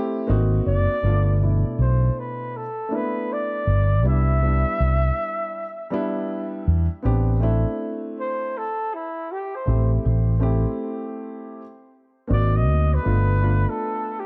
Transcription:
Already playing: grand piano A3 C4 E4 G4
0.27 fretless electric bass G#1, grand piano A#3 C4 D#4 F#4
0.66 fretless electric bass F#1, flugelhorn D5
1.02 fretless electric bass G1, grand piano A3 B3 D4 F4
1.40 grand piano B2 A3 D4 E4
1.78 fretless electric bass B1, flugelhorn C5
2.19 flugelhorn B4
2.57 flugelhorn A4
2.89 grand piano A3 A#3 D4 E4
2.95 grand piano B3, flugelhorn B4
3.33 flugelhorn D5
3.67 fretless electric bass G1
4.03 fretless electric bass C2, grand piano G3 B3 D4 E4
4.09 flugelhorn E5
4.41 grand piano G3 B3 D4 E4
4.80 fretless electric bass C2
5.90 grand piano G3 B3 D4 E4
6.67 fretless electric bass E2
7.03 fretless electric bass A1, grand piano B3 C4 D4 G4
7.40 grand piano A3 C4 D4 E4
8.20 flugelhorn C5
8.57 flugelhorn A4
8.95 flugelhorn E4
9.32 flugelhorn G4
9.56 flugelhorn C5
9.66 fretless electric bass A1, grand piano A3 C4 E4 G4
10.05 fretless electric bass A1
10.40 grand piano A3 C4 E4 G4
12.27 fretless electric bass G#1, grand piano A#3 C4 D#4 F#4
12.33 flugelhorn D5
12.56 flugelhorn D#5
12.67 fretless electric bass D2
12.94 flugelhorn B4
13.02 fretless electric bass G1, grand piano A3 B3 D4 F4
13.40 grand piano A3 B3 D4 F4
13.70 flugelhorn A4
14.20 flugelhorn G4

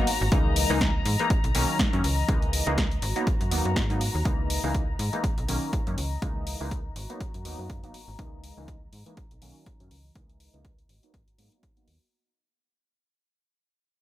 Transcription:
Already playing: string section F#4 A#5
0.07 fm bass G#1, open hi-hat
0.21 fm bass G#1
0.32 fm bass C#2, analog polysynth E3 G#3 A#3 D#4, string section E3 D#5, kick, closed hi-hat
0.56 open hi-hat
0.70 fm bass C#2, analog polysynth E3 G#3 A#3 D#4
0.81 kick, snare, closed hi-hat
1.06 fm bass G#2, open hi-hat
1.19 analog polysynth E3 G#3 A#3 D#4, closed hi-hat
1.30 fm bass B1, string section D#4, kick, closed hi-hat
1.44 fm bass B1, closed hi-hat
1.55 fm bass B1, analog polysynth D#3 F#3 A#3 C#4, open hi-hat
1.79 kick, snare, closed hi-hat
1.93 fm bass F#2, analog polysynth D#3 F#3 A#3 C#4, closed hi-hat
2.04 fm bass C#2, string section E3 D#5, open hi-hat
2.28 fm bass C#2, analog polysynth E3 G#3 A#3 D#4, kick, closed hi-hat
2.42 closed hi-hat
2.53 open hi-hat
2.67 fm bass C#2, analog polysynth E3 G#3 A#3 D#4, closed hi-hat
2.78 kick, snare, closed hi-hat
2.92 closed hi-hat
3.02 fm bass G#1, string section F#4 A#5, open hi-hat
3.16 analog polysynth F#3 A#3 B3 D#4, closed hi-hat
3.27 kick, closed hi-hat
3.41 fm bass F#2, closed hi-hat
3.51 fm bass D#2, analog polysynth F#3 A#3 B3 D#4, open hi-hat
3.65 fm bass F#2, closed hi-hat
3.76 fm bass G#2, kick, snare, closed hi-hat
3.90 analog polysynth F#3 A#3 B3 D#4, closed hi-hat
4.01 open hi-hat
4.15 fm bass D#2
4.25 fm bass C#2, analog polysynth E3 G#3 A#3 D#4, string section E3 D#5, kick, closed hi-hat
4.50 open hi-hat
4.63 fm bass C#2, analog polysynth E3 G#3 A#3 D#4
4.75 kick, closed hi-hat
4.99 fm bass G#2, open hi-hat
5.13 analog polysynth E3 G#3 A#3 D#4, closed hi-hat
5.24 fm bass B1, string section D#4, kick, closed hi-hat
5.38 fm bass B1, closed hi-hat
5.48 fm bass B1, analog polysynth D#3 F#3 A#3 C#4, open hi-hat
5.73 kick, closed hi-hat
5.87 fm bass F#2, analog polysynth D#3 F#3 A#3 C#4, closed hi-hat
5.98 fm bass C#2, string section E3 D#5 A#5, open hi-hat
6.22 fm bass C#2, analog polysynth E3 G#3 A#3 D#4, kick, closed hi-hat
6.47 open hi-hat
6.60 fm bass C#2, analog polysynth E3 G#3 A#3 D#4
6.71 kick, closed hi-hat
6.96 fm bass G#1, string section F#4, open hi-hat
7.09 analog polysynth F#3 A#3 B3 D#4, closed hi-hat
7.21 kick, closed hi-hat
7.34 fm bass F#2, closed hi-hat
7.45 fm bass D#2, analog polysynth F#3 A#3 B3 D#4, open hi-hat
7.59 fm bass F#2
7.70 kick, closed hi-hat
7.83 fm bass G#1, analog polysynth F#3 A#3 B3 D#4, closed hi-hat
7.94 fm bass G#1, open hi-hat
8.08 fm bass G#1
8.19 fm bass C#2, analog polysynth E3 G#3 A#3 D#4, string section E3 D#5, kick, closed hi-hat
8.44 open hi-hat
8.57 fm bass C#2, analog polysynth E3 G#3 A#3 D#4
8.68 kick, closed hi-hat
8.93 fm bass G#2, open hi-hat
9.06 analog polysynth E3 G#3 A#3 D#4, closed hi-hat
9.17 fm bass B1, string section D#4, kick, closed hi-hat
9.31 fm bass B1, closed hi-hat
9.41 fm bass B1, analog polysynth D#3 F#3 A#3 C#4, open hi-hat
9.66 kick, closed hi-hat
9.80 fm bass F#2, analog polysynth D#3 F#3 A#3 C#4, closed hi-hat
9.91 fm bass C#2, string section E3 D#5, open hi-hat
10.15 fm bass C#2, analog polysynth E3 G#3 A#3 D#4, kick, closed hi-hat
10.30 closed hi-hat
10.40 open hi-hat
10.54 fm bass C#2, analog polysynth E3 G#3 A#3 D#4, closed hi-hat
10.65 kick, closed hi-hat
10.79 closed hi-hat
10.89 fm bass G#1, string section F#4 A#5, open hi-hat
11.03 analog polysynth F#3 A#3 B3 D#4, closed hi-hat
11.14 fm bass G#1, kick, closed hi-hat
11.27 fm bass G#2, closed hi-hat
11.38 fm bass G#2, analog polysynth F#3 A#3 B3 D#4, open hi-hat
11.52 closed hi-hat
11.63 kick, closed hi-hat
11.77 analog polysynth F#3 A#3 B3 D#4, closed hi-hat
11.88 fm bass D#2, open hi-hat

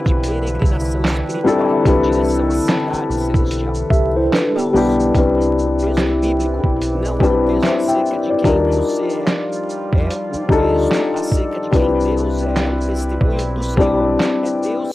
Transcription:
Already playing: ambient pad D3 E3 E4 B4, felt piano G3 C4 D4 E4 B4 D5 F5
0.06 fingered electric bass B1, kick
0.24 closed hi-hat, shaker
0.47 shaker
0.62 fingered electric bass C2, kick, shaker
1.05 snare, clap, closed hi-hat, shaker
1.29 shaker
1.44 felt piano G3 C4 D4 E4 A4, shaker
1.85 fingered electric bass C2, felt piano G3 C4 D4 E4 B4, kick, closed hi-hat, shaker
2.12 shaker
2.29 shaker
2.50 shaker
2.68 snare, clap, closed hi-hat, shaker
2.93 muted fingered electric bass stroke, shaker
3.10 fingered electric bass B1, shaker
3.34 kick, shaker
3.51 closed hi-hat, shaker
3.74 shaker
3.90 fingered electric bass C2, tine electric piano G4 E5, kick, shaker
4.17 tine electric piano E4 C5
4.33 tine electric piano D4 B4, snare, clap, closed hi-hat, shaker
4.57 tine electric piano B3 G4, shaker
4.73 fingered electric bass B1, felt piano G3 B3 D4 E4 G4, shaker
5.00 shaker
5.14 fingered electric bass C2, felt piano G3 C4 D4 E4, ambient pad C4 E4 B4 D5, kick, closed hi-hat, shaker
5.19 felt piano B4
5.41 shaker
5.59 shaker
5.79 shaker
5.97 snare, clap, closed hi-hat, shaker
6.22 shaker
6.40 shaker
6.64 fingered electric bass B1, kick
6.82 closed hi-hat, shaker
7.05 shaker
7.20 felt piano G3 C4 D4 E4 B4, kick, shaker
7.63 felt piano C5 E5, snare, clap, closed hi-hat, shaker
7.88 felt piano E5 G5, shaker
8.06 shaker
8.30 felt piano B4 D5
8.43 fingered electric bass D#2, ambient pad F3 G3 F4, felt piano G3 D4 D#4 F4 A#4, kick, closed hi-hat, shaker
8.72 shaker
8.88 shaker
9.09 shaker
9.27 snare, clap, closed hi-hat, shaker
9.52 shaker
9.69 shaker
9.93 fingered electric bass F2, kick
10.10 closed hi-hat, shaker
10.33 muted fingered electric bass stroke, shaker
10.48 fingered electric bass D2, felt piano G3 D4 D#4 F4 A4, kick, shaker
10.91 snare, clap, closed hi-hat, shaker
11.17 shaker
11.32 kick, shaker
11.71 fingered electric bass C2, felt piano G3 C4 D4 E4 B4, ambient pad C4 E4 B4, kick, closed hi-hat, shaker
12.00 shaker
12.17 shaker
12.38 shaker
12.56 snare, clap, closed hi-hat, shaker
12.81 shaker
12.99 shaker
13.21 fingered electric bass B1, kick
13.39 closed hi-hat, shaker
13.62 shaker
13.77 felt piano G3 C4 D4 E4 D5, kick, shaker
14.20 snare, clap, closed hi-hat, shaker
14.45 shaker
14.63 shaker

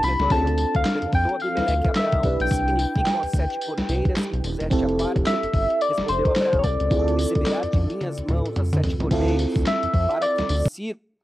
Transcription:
Already playing: fm electric piano B3 D4 E4 G4
0.03 analog synth bass C2, soft synth lead B5, open hi-hat, tambourine
0.19 analog synth bass C#2, snare, closed hi-hat
0.30 analog synth bass D2, fm electric piano C4 D4 F4 A4, soft synth lead A5, kick, closed hi-hat, tambourine
0.47 closed hi-hat
0.58 closed hi-hat, tambourine
0.75 analog synth bass D2, soft synth lead F5, kick, closed hi-hat
0.85 snare, clap, closed hi-hat, tambourine
1.02 analog synth bass F2, closed hi-hat
1.13 analog synth bass F2, soft synth lead G5, kick, open hi-hat
1.29 closed hi-hat
1.40 soft synth lead F5, closed hi-hat, tambourine
1.57 analog synth bass D2, snare, closed hi-hat
1.68 analog synth bass D2, closed hi-hat, tambourine
1.85 kick, closed hi-hat
1.95 soft synth lead E5, snare, clap, closed hi-hat, tambourine
2.12 analog synth bass C2, kick, closed hi-hat
2.23 analog synth bass C2, fm electric piano D4 E4 G4 B4, kick, closed hi-hat, tambourine
2.40 analog synth bass B1, soft synth lead G5, closed hi-hat
2.51 analog synth bass C2, kick, closed hi-hat, tambourine
2.68 closed hi-hat
2.79 closed hi-hat, tambourine
2.95 analog synth bass C2, kick, closed hi-hat
3.06 snare, clap, closed hi-hat, tambourine
3.23 analog synth bass D2, closed hi-hat
3.33 analog synth bass D2, kick, open hi-hat
3.50 closed hi-hat
3.61 closed hi-hat, tambourine
3.77 analog synth bass C2, snare, closed hi-hat
3.89 analog synth bass C2, closed hi-hat, tambourine
4.05 kick, closed hi-hat
4.16 snare, clap, closed hi-hat, tambourine
4.33 analog synth bass B1, closed hi-hat
4.44 analog synth bass D#1, closed hi-hat, tambourine
4.60 analog synth bass E1, closed hi-hat
4.70 analog synth bass F1, fm electric piano C4 E4 G4 A4, kick, closed hi-hat, tambourine
4.89 closed hi-hat
4.99 closed hi-hat, tambourine
5.16 analog synth bass F1, kick, closed hi-hat
5.26 soft synth lead E5, snare, clap, closed hi-hat, tambourine
5.43 analog synth bass G1, closed hi-hat
5.53 analog synth bass G1, kick, open hi-hat
5.70 closed hi-hat
5.81 soft synth lead D5, closed hi-hat, tambourine
5.98 analog synth bass F1, snare, closed hi-hat
6.08 analog synth bass F1, soft synth lead C5, closed hi-hat, tambourine
6.25 kick, closed hi-hat
6.35 snare, clap, closed hi-hat, tambourine
6.53 analog synth bass E1, kick, closed hi-hat
6.59 soft synth lead C#5
6.63 analog synth bass C2, soft synth lead D5, kick, closed hi-hat, tambourine
6.80 analog synth bass C#2, closed hi-hat
6.90 analog synth bass D2, fm electric piano C4 E4 F4 G#4, kick, closed hi-hat, tambourine
6.99 fm electric piano A4
7.08 closed hi-hat
7.19 closed hi-hat, tambourine
7.35 analog synth bass D2, kick, closed hi-hat
7.46 snare, clap, closed hi-hat, tambourine
7.63 analog synth bass F2, closed hi-hat
7.73 analog synth bass F2, kick, open hi-hat
7.90 closed hi-hat
8.01 closed hi-hat, high tom
8.18 analog synth bass D2, closed hi-hat
8.28 analog synth bass D2, closed hi-hat, mid tom
8.46 closed hi-hat
8.56 closed hi-hat, mid tom
8.73 analog synth bass D3, closed hi-hat, mid tom
8.84 floor tom, open hi-hat
9.00 analog synth bass C#2, closed hi-hat, floor tom
9.11 analog synth bass D2, fm electric piano C4 E4 F4 A4, kick, closed hi-hat, crash, tambourine
9.28 closed hi-hat
9.39 closed hi-hat, tambourine
9.56 analog synth bass D2, kick, closed hi-hat
9.66 soft synth lead E5, snare, clap, closed hi-hat, tambourine
9.83 analog synth bass F2, closed hi-hat
9.94 analog synth bass F2, kick, open hi-hat
10.11 closed hi-hat
10.22 soft synth lead D5, closed hi-hat, tambourine
10.38 analog synth bass D2, snare, closed hi-hat
10.49 analog synth bass D2, closed hi-hat, tambourine

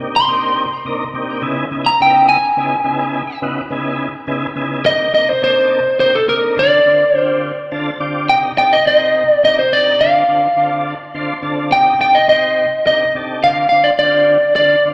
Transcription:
0.00 tonewheel organ C3 A#3 D4 D#4 G4
0.16 lead electric guitar C6
0.27 tonewheel organ C3 A#3 D4 D#4 G4
0.85 tonewheel organ C3 A#3 D4 D#4 A#4
1.13 tonewheel organ C3 A#3 D4 D#4 G4
1.41 tonewheel organ C#3 B3 D#4 E4 G#4
1.71 tonewheel organ C#3 B3 D#4 E4 G#4
1.86 lead electric guitar A#5
2.00 tonewheel organ C#3 B3 D#4 E4 A#4, lead electric guitar G5
2.29 lead electric guitar G#5
2.57 tonewheel organ C#3 B3 D#4 E4 G#4
2.84 tonewheel organ C#3 B3 D#4 E4 G#4
3.42 tonewheel organ C#3 B3 D#4 E4 F#4
3.70 tonewheel organ C#3 B3 D#4 E4 G#4
4.27 tonewheel organ C#3 B3 D#4 E4 G#4
4.55 tonewheel organ C#3 B3 D#4 E4 G#4
4.84 tonewheel organ C3 A#3 D4 D#4 G4, lead electric guitar D#5
5.13 tonewheel organ C3 A#3 D4 D#4 A#4, lead electric guitar D#5
5.29 lead electric guitar C5
5.42 tonewheel organ C3 A#3 D4 D#4 A4, lead electric guitar C5
6.00 tonewheel organ C3 A#3 D4 D#4 G4, lead electric guitar C5
6.15 lead electric guitar A4
6.28 tonewheel organ C3 A#3 D4 D#4 A#4, lead electric guitar A#4
6.57 tonewheel organ D3 C4 D4 F4 A4, lead electric guitar D5
6.86 tonewheel organ D3 C4 D4 F4 C5
7.14 tonewheel organ D3 C4 D4 F4 G4, lead electric guitar C5
7.72 tonewheel organ D3 C4 D4 F4 A4 A5
8.00 tonewheel organ D3 C4 D4 F4 G4 D5
8.29 tonewheel organ C3 D4 D#4 G4 A#4, lead electric guitar G5
8.57 tonewheel organ C3 D4 D#4 G4 A4, lead electric guitar G5
8.73 lead electric guitar D#5
8.86 tonewheel organ C3 C4 D#4 G4 A#4, lead electric guitar D#5
9.29 lead electric guitar D5
9.43 tonewheel organ C3 D4 D#4 G4 A#4, lead electric guitar D#5
9.59 lead electric guitar C5
9.72 tonewheel organ C3 D4 D#4 G4 A#4, lead electric guitar D5
10.01 tonewheel organ D3 C4 D4 F4 A4, lead electric guitar F5
10.28 tonewheel organ D3 C4 D4 F4 A4
10.57 tonewheel organ D3 C4 D4 F4 A4
11.14 tonewheel organ D3 C4 D4 F4 A4 C5
11.42 tonewheel organ D3 C4 D4 F4 A4 A5
11.71 tonewheel organ C3 D4 D#4 G4 A#4, lead electric guitar G5
11.99 tonewheel organ C3 D4 D#4 G4 A4, lead electric guitar G5
12.15 lead electric guitar D#5
12.28 tonewheel organ C3 C4 D#4 G4 C5, lead electric guitar D#5
12.86 tonewheel organ C3 D4 D#4 G4 A#4, lead electric guitar D#5
13.15 tonewheel organ C3 D4 D#4 G4 A4
13.44 tonewheel organ D3 C4 D4 F4 A4, lead electric guitar F5
13.69 tonewheel organ D3 C4 D4 F4 C5, lead electric guitar F5
13.84 lead electric guitar D5
13.99 tonewheel organ D3 C4 D4 F4 G4, lead electric guitar D5
14.56 tonewheel organ D3 C4 D4 F4 A4, lead electric guitar D5
14.85 tonewheel organ D3 C4 D4 F4 C5

